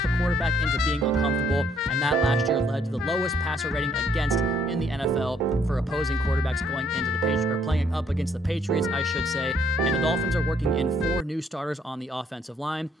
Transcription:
0.04 0.40 A#1 medium
0.04 0.29 F4 medium
0.28 0.43 A4 loud
0.41 0.76 A1 loud
0.41 0.66 C5 loud
0.64 0.77 F5 loud
0.77 1.13 C2 loud
0.77 0.92 E5 loud
1.01 1.48 A3 medium
1.01 1.48 D4 medium
1.01 1.48 G4 medium
1.01 1.48 C5 medium
1.14 1.49 D2 loud
1.14 1.70 C5 medium
1.50 1.72 F2 medium
1.74 1.90 A#4 loud
1.74 muted upright bass stroke soft
1.86 2.08 C3 loud
1.86 2.10 C5 loud
2.10 2.45 C4 medium
2.10 2.45 F4 medium
2.10 2.45 A#4 medium
2.10 2.45 D5 medium
2.10 2.45 E5 medium
2.10 muted upright bass stroke soft
2.23 2.45 A#2 loud
2.47 2.59 C4 medium
2.47 2.59 F4 medium
2.47 2.59 A#4 medium
2.47 2.59 E5 medium
2.47 muted upright bass stroke soft
2.60 2.95 A2 loud
2.97 3.32 F2 medium
2.97 3.54 G4 medium
3.33 3.69 E2 medium
3.58 3.73 F4 medium
3.71 4.06 C2 medium
3.71 3.93 A4 medium
3.94 4.10 A#4 loud
4.06 4.42 A1 medium
4.06 4.67 A4 medium
4.30 4.77 F3 medium
4.30 4.77 A#3 medium
4.30 4.77 E4 medium
4.30 4.77 G4 medium
4.43 4.78 F1 medium
4.79 4.93 A1 medium
4.92 5.02 F1 medium
5.03 5.15 E1 medium
5.03 5.15 G3 medium
5.03 5.15 C4 medium
5.03 5.16 F4 medium
5.03 5.15 A4 medium
5.16 5.51 G1 medium
5.40 5.52 G3 medium
5.40 5.52 C4 medium
5.40 5.52 F4 medium
5.40 5.52 A4 medium
5.52 5.87 A#1 loud
5.88 6.24 C2 medium
5.88 6.46 G4 medium
6.25 6.60 D2 medium
6.51 6.66 F4 medium
6.61 6.97 E2 medium
6.61 6.89 A4 medium
6.87 7.03 A#4 loud
6.98 7.34 F2 medium
6.98 7.60 A4 medium
7.22 7.69 A3 medium
7.22 7.69 E4 medium
7.22 7.70 A4 medium
7.22 7.70 C5 medium
7.35 7.70 A2 medium
7.71 8.07 E2 loud
8.08 8.44 F2 medium
8.44 8.80 G2 medium
8.69 8.81 G3 medium
8.69 8.81 C4 medium
8.69 8.81 F4 medium
8.69 8.81 A4 medium
8.81 9.17 F2 medium
8.81 9.46 A#4 loud
9.18 9.54 E2 medium
9.44 9.57 A4 medium
9.55 9.91 D2 medium
9.55 9.79 C5 medium
9.78 10.26 F3 medium
9.78 10.26 A#3 medium
9.78 10.26 E4 medium
9.78 10.26 G4 medium
9.78 9.94 D5 loud
9.92 10.04 C2 medium
9.92 10.52 C5 medium
10.04 10.15 A#1 medium
10.16 10.27 A1 medium
10.28 10.63 A#1 medium
10.64 11.00 D2 medium
10.64 11.20 G3 medium
10.64 11.21 C4 medium
10.64 11.21 F4 medium
10.64 11.21 A4 medium
11.00 11.21 G1 medium
11.00 11.21 C5 medium

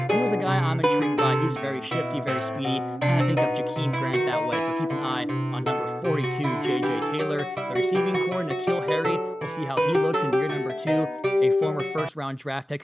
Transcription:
0.09 0.39 B2 medium
0.09 1.15 D4 medium
0.09 0.80 G#4 loud
0.46 0.76 C3 medium
0.83 1.12 D3 medium
0.83 1.01 B4 loud
1.02 1.18 G#4 loud
1.18 1.47 C3 medium
1.18 2.24 C4 medium
1.18 1.88 A4 loud
1.56 1.85 A2 medium
1.91 2.21 B2 medium
1.91 2.27 E4 loud
2.27 2.58 A2 medium
2.27 2.98 C4 loud
2.65 2.94 B2 medium
3.01 3.31 C3 medium
3.01 3.20 D4 loud
3.20 3.36 C4 loud
3.37 3.68 B2 medium
3.37 4.47 B3 medium
3.37 3.91 D#4 loud
3.76 4.06 C3 medium
3.93 4.13 E4 loud
4.13 4.44 D#3 medium
4.13 4.32 F#4 loud
4.33 4.52 D#4 medium
4.52 4.83 E3 medium
4.52 6.79 B3 medium
4.52 6.23 E4 medium
4.90 5.21 D3 medium
5.29 5.59 C3 medium
5.66 5.97 B2 medium
5.66 6.03 A4 loud
6.04 6.37 C3 medium
6.04 6.24 G4 medium
6.23 6.44 F#4 medium
6.44 6.75 D3 medium
6.44 6.64 E4 medium
6.64 6.83 F#4 medium
6.82 7.10 E3 medium
6.82 7.01 G4 medium
7.02 7.19 A4 medium
7.19 7.46 F#3 medium
7.19 7.38 G4 loud
7.39 7.56 F#4 medium
7.57 7.84 G3 medium
7.57 7.75 E4 medium
7.75 7.95 F#4 medium
7.95 8.22 E3 medium
7.95 8.14 G4 loud
8.14 8.31 F#4 medium
8.31 8.58 F#3 medium
8.31 8.50 E4 medium
8.50 8.69 F#4 medium
8.67 8.94 G3 medium
8.67 8.86 G4 medium
8.88 9.04 B4 medium
9.05 9.31 F#3 medium
9.05 9.75 A4 loud
9.41 9.68 E3 medium
9.77 10.04 D#3 medium
9.77 9.94 B4 loud
9.95 10.13 G4 loud
10.13 10.40 F#3 medium
10.13 10.32 A4 loud
10.33 10.51 G4 medium
10.49 10.77 A3 medium
10.49 10.69 F#4 medium
10.69 10.86 E4 medium
10.87 11.15 B3 medium
10.87 11.23 D#4 medium
11.24 11.51 G3 medium
11.24 11.78 G4 loud
11.62 11.88 F#3 medium
11.79 11.98 F#4 medium
11.98 12.09 E3 medium
11.98 12.09 E4 medium

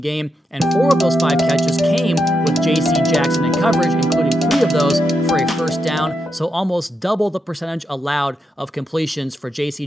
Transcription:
0.60 0.83 E3 medium
0.60 6.81 G3 medium
0.60 0.84 B3 medium
0.60 3.70 E4 medium
0.60 0.85 G4 loud
0.60 6.81 B4 medium
0.60 0.98 G5 medium
0.60 closed hi-hat medium
0.71 closed hi-hat soft
0.89 1.50 E3 medium
0.89 1.51 B3 medium
0.89 1.51 G4 medium
0.89 closed hi-hat medium
1.00 1.28 E5 medium
1.00 closed hi-hat medium
1.20 closed hi-hat medium
1.30 1.38 F5 medium
1.30 closed hi-hat soft
1.39 1.76 E5 medium
1.39 closed hi-hat medium
1.49 closed hi-hat medium
1.59 closed hi-hat medium
1.68 closed hi-hat medium
1.78 2.15 D5 medium
1.78 closed hi-hat medium
1.98 closed hi-hat medium
2.17 2.54 G5 medium
2.17 closed hi-hat medium
2.27 closed hi-hat soft
2.45 3.06 E3 medium
2.45 3.07 B3 medium
2.45 3.08 D4 medium
2.45 closed hi-hat medium
2.56 2.84 E5 medium
2.56 closed hi-hat medium
2.76 closed hi-hat medium
2.86 2.94 F5 medium
2.86 closed hi-hat medium
2.95 3.12 E5 loud
2.95 closed hi-hat medium
3.05 closed hi-hat medium
3.14 3.51 B4 medium
3.14 closed hi-hat medium
3.24 closed hi-hat medium
3.34 closed hi-hat medium
3.53 3.70 B4 medium
3.53 closed hi-hat medium
3.71 3.95 E3 loud
3.71 3.96 B3 medium
3.71 6.82 E4 medium
3.71 3.97 G4 loud
3.71 4.10 G5 medium
3.71 closed hi-hat medium
3.83 closed hi-hat soft
4.01 4.62 E3 medium
4.01 4.63 B3 medium
4.01 4.63 D4 medium
4.01 closed hi-hat medium
4.12 4.39 E5 medium
4.12 closed hi-hat medium
4.32 closed hi-hat medium
4.41 4.49 F5 medium
4.41 closed hi-hat soft
4.51 4.88 E5 medium
4.51 snare loud
4.51 clap medium
4.51 closed hi-hat medium
4.61 closed hi-hat medium
4.70 closed hi-hat medium
4.80 closed hi-hat medium
4.90 5.27 D5 medium
4.90 closed hi-hat medium
5.09 closed hi-hat medium
5.29 5.66 G5 medium
5.29 closed hi-hat medium
5.39 closed hi-hat soft
5.48 snare medium
5.48 clap medium
5.57 6.17 E3 medium
5.57 6.18 B3 medium
5.57 6.19 A4 medium
5.57 closed hi-hat medium
5.68 5.96 E5 medium
5.68 closed hi-hat medium
5.87 closed hi-hat medium
5.97 6.05 F5 medium
5.97 closed hi-hat soft
6.07 6.23 E5 loud
6.26 6.63 B4 medium
6.66 6.82 B4 medium

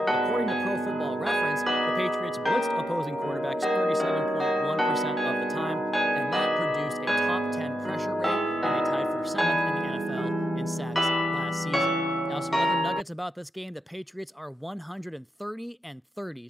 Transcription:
0.07 2.40 G#3 medium
0.07 0.45 B4 medium
0.07 0.46 F#5 medium
0.48 1.23 B4 medium
0.48 1.23 G#5 medium
0.87 1.65 D#4 soft
1.26 1.64 B4 medium
1.26 1.64 G#5 medium
1.66 2.41 D#4 soft
1.66 2.41 B4 soft
1.66 2.41 D#5 medium
1.66 2.42 B5 medium
2.46 4.74 A#3 medium
2.46 3.58 A#4 medium
2.46 3.57 G5 medium
3.22 3.99 D#4 soft
3.62 3.98 G4 medium
3.62 3.99 D#5 medium
4.00 4.73 D#4 soft
4.00 4.37 G4 medium
4.00 4.37 C#5 medium
4.40 4.76 G4 medium
4.40 4.77 D#5 medium
4.78 7.06 B3 medium
4.78 5.15 B4 medium
4.78 5.15 F#5 medium
5.17 5.90 B4 medium
5.17 5.91 G#5 medium
5.55 6.32 D#4 soft
5.93 6.30 B4 medium
5.93 6.30 G#5 medium
6.33 7.06 D#4 soft
6.33 7.06 B4 medium
6.33 7.06 D#5 medium
6.33 7.06 B5 loud
7.07 9.36 G#3 medium
7.07 8.21 B4 medium
7.07 8.20 G#5 loud
7.85 8.62 D#4 medium
8.24 8.61 G#4 medium
8.24 8.61 E5 loud
8.63 9.37 D#4 medium
8.63 8.99 G#4 medium
8.63 9.36 B4 medium
8.63 9.00 D#5 medium
9.38 11.70 E3 medium
9.38 10.92 B4 medium
9.38 10.91 G#5 loud
10.18 10.95 E4 medium
10.96 11.70 E4 medium
10.96 11.71 B4 medium
10.96 11.71 E5 medium
10.96 11.71 B5 loud
11.74 13.00 C#4 medium
11.74 12.49 E5 medium
11.74 12.49 C#6 loud
12.52 13.00 E4 medium
12.52 13.00 C#5 medium
12.52 13.00 A#5 loud

